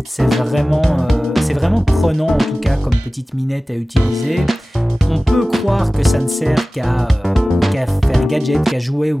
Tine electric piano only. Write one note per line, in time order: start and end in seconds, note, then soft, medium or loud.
0.19 0.57 A#3 medium
0.19 0.57 D4 medium
0.19 0.57 D#4 medium
0.19 0.57 A4 medium
1.09 1.43 A#3 medium
1.09 1.43 D4 medium
1.09 1.43 D#4 medium
1.09 1.43 A#4 medium
1.87 2.05 A3 medium
1.87 2.05 D4 medium
1.87 2.06 D#4 medium
1.87 2.06 G4 medium
2.28 2.65 A3 medium
2.28 2.65 D4 medium
2.28 2.65 D#4 medium
2.28 2.66 A4 loud
3.96 4.41 A#3 medium
3.96 4.41 C4 medium
3.96 4.42 F4 medium
3.96 4.42 A4 medium
5.27 5.61 A#3 medium
5.27 5.61 C4 medium
5.27 5.61 F4 medium
5.27 5.61 A4 loud
6.05 6.50 A#3 medium
6.05 6.50 C4 medium
6.05 6.50 F4 medium
6.05 6.51 A4 medium
7.35 7.69 A#3 loud
7.35 7.69 C4 medium
7.35 7.70 F4 medium
7.35 7.70 A4 loud
8.14 8.59 A#3 medium
8.14 8.59 D4 medium
8.14 8.59 D#4 medium
8.14 8.59 G4 medium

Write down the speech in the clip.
C'est vraiment, euh, c'est vraiment prenant, en tout cas, comme petite minette à utiliser. On peut croire que ça ne sert qu'à euh, qu'à faire gadget, qu'à jouer ou